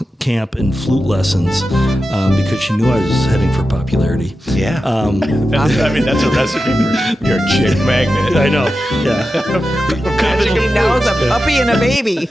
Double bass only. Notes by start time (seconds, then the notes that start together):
0.59 C2
0.87 G1
1.71 C2
2.26 G1
2.81 C2
3.09 C2
3.92 C2
4.47 C2
5.01 D2
5.29 A1
6.12 D2
6.68 A1
7.22 G1
7.50 G1
8.33 G1
8.90 D2
9.47 C2
11.71 C2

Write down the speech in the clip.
camp and flute lessons um, because she knew I was heading for popularity. Yeah. Um, I mean, that's a recipe for your chick magnet. I know. Yeah. Magic He and knows a puppy and a baby,